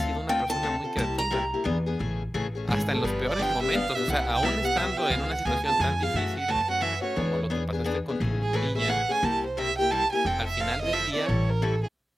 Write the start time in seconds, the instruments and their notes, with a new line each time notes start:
Already playing: upright bass D2, steel-string acoustic guitar D3 A3 C4 F4 A4 F5
0.29 steel-string acoustic guitar D3 A3 C4 F4 A4 G5
0.50 steel-string acoustic guitar C4 F4 A4 A5
0.63 steel-string acoustic guitar D3 A3 C4 F4 A4
0.84 steel-string acoustic guitar C4 F4 A4
0.97 upright bass C2, steel-string acoustic guitar C3 G3 A#3 E4 G4 A5
1.18 steel-string acoustic guitar A#5
1.30 steel-string acoustic guitar C3 G3 A#3 E4 G4
1.53 steel-string acoustic guitar A#3 E4 G4
1.64 upright bass E2, steel-string acoustic guitar E3 B3 D4 G#4
1.86 steel-string acoustic guitar B3 D4 G#4
1.99 upright bass A1, steel-string acoustic guitar C#3 E3 A3 C#4 G#4
2.34 upright bass A1, steel-string acoustic guitar C#3 E3 A3 C#4 G#4
2.55 steel-string acoustic guitar A3 C#4 G#4
2.68 upright bass G#1, steel-string acoustic guitar C#3 E3 A3 C#4 G#4, violin G#4
2.92 steel-string acoustic guitar A3 C#4 G#4, violin A4
3.04 upright bass G1, steel-string acoustic guitar D3 F3 B3 D4 G4, violin B4
3.27 violin D5
3.39 steel-string acoustic guitar D3 F3 B3 D4 G4, violin G5
3.61 steel-string acoustic guitar B3 D4 G4, violin E5
3.73 steel-string acoustic guitar D3 F3 B3 D4 G4, violin F5
3.95 steel-string acoustic guitar B3 D4 G4, violin E5
4.08 upright bass C2, steel-string acoustic guitar C3 G3 B3 E4 G4, violin F#5
4.30 violin G5
4.43 steel-string acoustic guitar C3 G3 B3 E4 G4, violin E5
4.63 steel-string acoustic guitar B3 E4 G4, violin F#5
4.76 steel-string acoustic guitar C3 G3 B3 E4 G4, violin E5
4.97 steel-string acoustic guitar B3 E4 G4, violin G5
5.10 upright bass C#2, steel-string acoustic guitar C#3 G#3 B3 F4 G#4, violin F5
5.31 violin F#5
5.45 upright bass D2, steel-string acoustic guitar C#3 G#3 B3 F4 G#4, violin G#5
5.66 steel-string acoustic guitar B3 F4 G#4, violin A5
5.80 upright bass F2, steel-string acoustic guitar C#3 G#3 B3 F4 G#4, violin G#5
6.02 steel-string acoustic guitar B3 F4 G#4, violin F5
6.14 upright bass F#2, steel-string acoustic guitar C#3 E3 A3 C#4 F#4, violin E5
6.38 violin F#5
6.48 steel-string acoustic guitar C#3 E3 A3 C#4 F#4, violin A5
6.68 steel-string acoustic guitar A3 C#4 F#4, violin F#5
6.80 steel-string acoustic guitar C#3 E3 A3 C#4 F#4, violin E5
7.02 steel-string acoustic guitar A3 C#4 F#4, violin C#5
7.16 upright bass E2, steel-string acoustic guitar E3 B3 D4 G#4
7.50 steel-string acoustic guitar E3 B3 D4 G#4
7.73 steel-string acoustic guitar B3 D4 G#4
7.84 steel-string acoustic guitar E3 B3 D4 G#4
8.08 steel-string acoustic guitar B3 D4 G#4
8.20 upright bass A1, steel-string acoustic guitar C#3 E3 A3 C#4 G#4
8.42 violin G#4
8.53 steel-string acoustic guitar C#3 E3 A3 C#4 G#4, violin B4
8.75 steel-string acoustic guitar A3 C#4 G#4, violin E5
8.87 steel-string acoustic guitar C#3 E3 A3 C#4 G#4, violin F#5
9.09 steel-string acoustic guitar A3 C#4 G#4, violin G#5
9.23 upright bass C2, steel-string acoustic guitar C3 G3 A#3 E4 G4, violin A5
9.46 violin C5
9.57 steel-string acoustic guitar C3 G3 A#3 E4 G4, violin E5
9.78 steel-string acoustic guitar A#3 E4 G4, violin G5
9.91 steel-string acoustic guitar C3 G3 A#3 E4 G4, violin A5
10.12 steel-string acoustic guitar A#3 E4 G4, violin G#5
10.25 upright bass F1, steel-string acoustic guitar F3 C4 E4 A4, violin G5
10.47 violin E5
10.59 steel-string acoustic guitar F3 C4 E4 A4, violin F5
10.82 steel-string acoustic guitar C4 E4 A4, violin D#5
10.93 steel-string acoustic guitar F3 C4 E4 A4, violin E5
11.14 steel-string acoustic guitar C4 E4 A4, violin D5
11.26 upright bass A1, steel-string acoustic guitar E3 G3 C#4 E4 A4, violin C#5
11.49 violin A#4
11.62 steel-string acoustic guitar E3 G3 C#4 E4 A4, violin A4
11.84 steel-string acoustic guitar C#4 E4 A4, violin G#4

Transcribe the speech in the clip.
sido una persona muy creativa. Hasta en los peores momentos. O sea, aún estando en una situación tan difícil como lo que pasaste con tu niña, al final del día